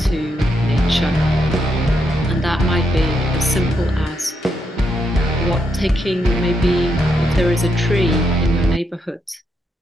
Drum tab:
RD |x-x-x-x-x-x-x-x-|x-x-x-x-x-x-x-x-|x-x-x-x-x-x-----|
SD |--------o--o----|--------o-------|--------o--oo---|
BD |o-o-o-----o---o-|o---------o-o---|o-o-o---o-----oo|